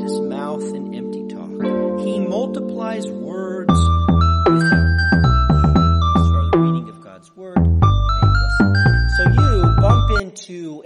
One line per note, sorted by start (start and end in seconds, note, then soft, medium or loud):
0.00 1.57 G3 medium
0.00 1.58 A#3 medium
0.00 1.58 D4 medium
0.00 1.59 F4 medium
0.00 1.59 A4 medium
1.60 3.64 G3 medium
1.60 3.64 A#3 medium
1.60 3.65 D4 medium
1.60 3.66 F4 medium
1.65 3.66 C5 medium
3.69 4.06 E2 loud
3.69 4.23 D6 medium
4.08 4.43 E2 medium
4.21 4.62 E6 loud
4.46 4.70 E3 loud
4.61 4.98 G6 loud
4.72 5.09 E2 medium
4.98 5.25 G6 loud
5.12 5.23 E2 loud
5.24 5.48 B1 medium
5.24 5.75 E6 loud
5.50 5.63 D2 loud
5.64 5.75 D2 medium
5.75 6.12 E2 loud
5.75 6.03 E6 loud
6.02 6.79 D6 medium
6.15 6.50 E2 medium
6.53 6.77 E3 loud
7.56 7.80 E2 medium
7.82 8.19 G1 loud
7.82 8.07 D6 medium
8.09 8.36 E6 loud
8.23 8.57 G1 loud
8.35 8.76 F6 loud
8.60 8.84 G2 loud
8.75 9.12 G6 loud
8.86 9.23 A#1 loud
9.12 9.24 G6 loud
9.26 9.37 A#1 loud
9.37 9.61 G1 loud
9.37 9.91 E6 loud
9.63 9.77 A1 loud
9.78 9.88 A1 medium
9.89 10.20 G1 loud
9.89 10.17 D6 loud
10.16 10.20 F6 loud